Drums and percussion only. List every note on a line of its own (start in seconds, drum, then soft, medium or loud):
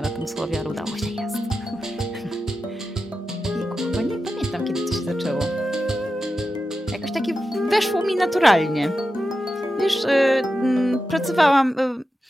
0.04 shekere medium
0.37 shekere medium
0.53 shekere medium
0.86 shekere medium
1.02 shekere medium
1.35 shekere medium
1.51 shekere medium
1.84 shekere medium
2.00 shekere medium
2.32 shekere soft
2.48 shekere medium
2.80 shekere medium
2.96 shekere medium
3.29 shekere medium
3.44 shekere medium
3.78 shekere medium
3.93 shekere medium
4.26 shekere medium
4.43 shekere medium
4.76 shekere medium
4.92 shekere medium
5.24 shekere medium
5.41 shekere medium
5.73 shekere medium
5.89 shekere medium
6.22 shekere medium
6.38 shekere medium
6.71 shekere medium
6.88 shekere medium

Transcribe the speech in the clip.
na tym słowie, ale udało się, jest. Jejku, chyba nie pamiętam, kiedy to się zaczęło. Jakoś takie weszło mi naturalnie. Wiesz, yy, pracowałam.